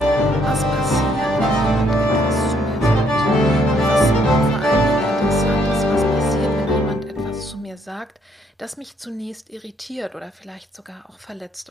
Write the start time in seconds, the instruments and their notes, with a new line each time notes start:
Already playing: double bass C2, upright piano C2 C3 G3 D4, bandoneon D3 D#3 G3 D4, string section C4 D4, violin D5
0.16 upright piano G1 G2 C3 D#3 G3 D4, double bass G1, string section C4 D4
0.32 bandoneon A#3, violin A#4
0.41 bandoneon D#3 G3 C4, violin C5
0.90 upright piano C2 C3 D#3 G3 D4, double bass C2, string section C4 D4 D#4
1.15 double bass G1, bandoneon D4, violin D5
1.21 upright piano F#1
1.27 upright piano G1
1.33 upright piano G#1 C3 D#3
1.38 upright piano A1 A2 A3 D#4, double bass A1, string section A3 C4 D#4, bandoneon A3 C4 F4, violin F5
1.50 bandoneon D#4, violin D#5
1.64 bandoneon D4, violin D5
1.75 bandoneon C4, violin C5
1.85 bandoneon A3 D4, violin D5
2.08 upright piano D#1 D#2 C3 D#3 A3 C4, double bass D#2, string section D#3 A3 C4
2.80 upright piano A1 A2 C3 D#3 A3 D#4, double bass A1, string section A3 C4 D#4, bandoneon D4, violin D5
2.95 bandoneon C4, violin C5
3.06 double bass C2, bandoneon D4, violin D5
3.11 upright piano B1 C2
3.20 upright piano C#2
3.24 upright piano D2 C3 D3 G3 A3 D4, string section G3
3.29 double bass D2, bandoneon C3 A3, string section C4 D4, violin A4
3.66 bandoneon C4, violin C5
3.76 bandoneon G3 A3 D4, violin D5
4.00 upright piano A1 A2 C3 G3 A3 D4, double bass A1, string section G3 C4 D4
4.14 bandoneon A#3, violin A#4
4.23 upright piano D2 C3 D3 F#3 A3 D4, double bass D2, string section F#3 C4 D4, bandoneon F#3 A3 C4, violin C5
4.49 bandoneon A3, violin A4
4.61 bandoneon F#3 A3 D4, violin D5
4.71 upright piano A1 A2 C3 F#3 A3 D4, double bass A1, string section F#3 C4 D4
4.97 bandoneon A#2 D3 G3, violin G4
5.20 double bass G1, upright piano G1 G2 D3 G3 A#3 G4, string section G3 A#3 D4
5.71 vibraphone G4
5.93 upright piano D2 D3 G3 A#3 G4, double bass D2, string section G3 A#3 D4
6.13 vibraphone A4
6.19 vibraphone A#4
6.44 vibraphone A4
6.67 upright piano D2 D3 A3 C4 F#4, double bass D2, string section F#3 C4 D4, vibraphone G4
7.15 double bass G1, upright piano G2 A#3 D4 G4, string section G3 A#3 D4, vibraphone A#4